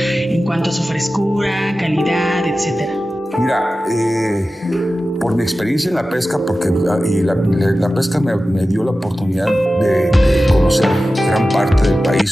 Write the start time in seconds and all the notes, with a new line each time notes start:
Already playing: C3 G3 D4 E4 G4 C5
0.61 A4
1.89 G3 D4
1.94 E4 F4 G4
1.99 A4 A#4
2.08 B4
3.34 A4
4.62 F3 C4
4.68 E4 G4
4.74 G#4
4.81 A4
6.25 C4 A4
6.39 E4 C5
6.59 C4 A4
6.70 F3 C4 D4 D#4
6.75 G4 A4
7.35 A#2 F3
7.41 C4 C#4
7.47 D4 G4
9.47 C5
9.66 A4 F5
9.79 F4 D5
10.00 E4 C5
10.10 C2 C3 D3 G3 C4 D4 E4, kick, closed hi-hat, crash
10.15 E4 B4 C5
10.44 C3 G3 D4, closed hi-hat, tambourine
10.49 E4 A4, kick
10.82 A4, finger snap, snare, closed hi-hat
11.15 G4, closed hi-hat, tambourine
11.36 closed hi-hat
11.51 closed hi-hat
11.72 kick
11.81 C3 G3 D4, closed hi-hat, tambourine
11.86 E4 B4
12.05 closed hi-hat